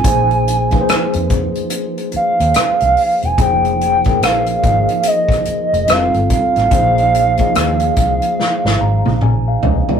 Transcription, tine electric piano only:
X:1
M:4/4
L:1/16
Q:"Swing 16ths" 1/4=72
K:Bbdor
V:1 name="Tine electric piano"
[F,B,EAc]2 z [F,B,EA=Bc]6 z6 z | [F,B,EAc]2 z [F,B,EAB]2 z [F,B,EAe]6 [G,CEFG=A]3 z | [F,B,EAc]2 z [F,B,EAe]6 z b2 a f e2 |]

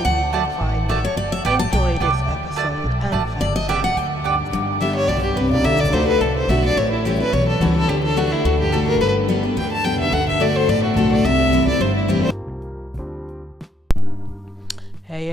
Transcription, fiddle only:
X:1
M:4/4
L:1/8
Q:"Swing" 1/4=214
K:G
V:1 name="Fiddle"
z8 | z8 | z8 | z8 |
z2 e ^c d G B d | e d c B A c e d | ^c E G B c A F A | G A F E F G A _B |
B z3 g a g e | f e d c d F A d | e3 d c E G c |]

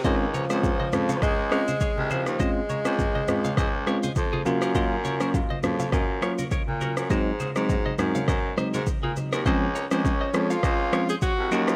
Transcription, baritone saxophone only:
X:1
M:4/4
L:1/16
Q:"Swing 16ths" 1/4=102
K:Db
V:1 name="Baritone saxophone" clef=bass
D,,3 D,,3 F,,2 D,,3 z2 C,,2 E,, | z3 D,,3 D,,2 D,,3 z F,,2 G,,2- | G,,6 F,,2 G,,3 z2 B,,2 G,, | A,,3 A,,3 G,,2 G,,2 z A,, z B,, z E,, |
D,,3 D,,3 F,,2 D,,3 z2 C,, E,,2 |]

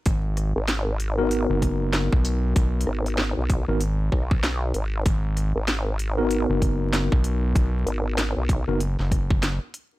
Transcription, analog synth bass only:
X:1
M:4/4
L:1/16
Q:"Swing 16ths" 1/4=96
K:G#m
V:1 name="Analog synth bass" clef=bass
G,,,3 z6 F,,,4 B,,,3 | B,,,2 z4 z G,,,3 z6 | G,,,3 z6 F,,,4 B,,,3 | B,,,2 z4 z F,,,2 F,,,4 z3 |]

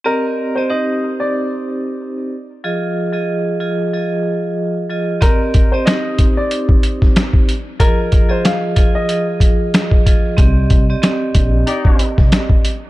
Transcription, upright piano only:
X:1
M:4/4
L:1/16
Q:"Swing 16ths" 1/4=93
K:Cm
V:1 name="Upright piano"
B3 c e3 d2 z6 z | z16 | B3 c e3 d2 z6 z | B3 c f3 e2 z6 z |
z16 |]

